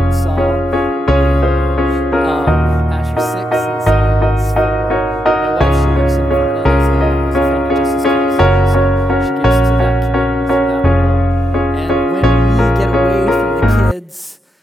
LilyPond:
<<
  \new Staff \with { instrumentName = "Grand piano" } { \time 4/4 \key des \major \tempo 4 = 86 <des' f' aes' des''>8 <des' f' aes' des''>8 <des' f' aes' des''>8 <des' f' aes' des''>8 <des' f' aes' c''>8 <des' f' aes' des''>8 <des' f' aes' bes'>8 <ees' ges' bes' ees''>8~ | <ees' ges' bes' ees''>8 <ees' ges' bes' ees''>8 <ees' ges' bes' ees''>8 <ees' ges' bes' ees''>8 <ees' ges' bes' ees''>8 <ees' ges' bes' ees''>8 <ees' ges' bes' des''>8 <ees' ges' bes' ees''>8 | <des' f' aes' des''>8 <des' f' aes' des''>8 <des' f' aes' des''>8 <des' f' aes' bes'>8 <des' f' aes' ees''>8 <des' f' aes' des''>8 <des' f' aes' des''>8 <des' f' aes' des''>8 | <des' ges' bes' des''>8 <des' ges' bes' des''>8 <des' ges' bes' des''>8 <des' ges' bes' des''>8 <des' ges' bes' des''>8 <des' ges' bes' des''>8 <des' ges' bes' des''>8 <des' f' aes' des''>8~ |
<des' f' aes' des''>8 <des' f' aes' des''>8 <des' f' aes' des''>8 <des' f' aes' des''>8 <des' f' aes' bes'>8 <des' f' aes' des''>8 <des' f' aes' bes'>8 <bes ees' aes' bes'>8 | }
  \new Staff \with { instrumentName = "Grand piano" } { \clef bass \time 4/4 \key des \major f4 r2 r8 bes,8~ | bes,4 r2. | aes,4. r2 r8 | des4. r2 f8~ |
f4 r2 r8 <aes, ees>8 | }
  \new Staff \with { instrumentName = "Fingered electric bass" } { \clef bass \time 4/4 \key des \major f,,4~ f,,16 r16 des,2 ees,8~ | ees,8 r4 aes,,2~ aes,,8 | des,4~ des,16 r16 des,2~ des,8 | ges,,4~ ges,,16 r16 bes,,2 f,,8~ |
f,,4~ f,,16 r16 bes,,2 aes,,8 | }
>>